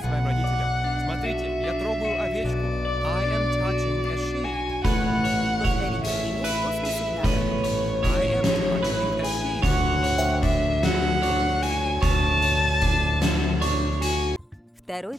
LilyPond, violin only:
\new Staff \with { instrumentName = "Violin" } { \time 6/8 \key a \major \tempo 4. = 50 fis''4. e''4. | d''2~ d''8 gis''8 | fis''4. e''4. | cis''2~ cis''8 gis''8 |
fis''4 e''8 fis''4 gis''8 | a''2 r8 gis''8 | }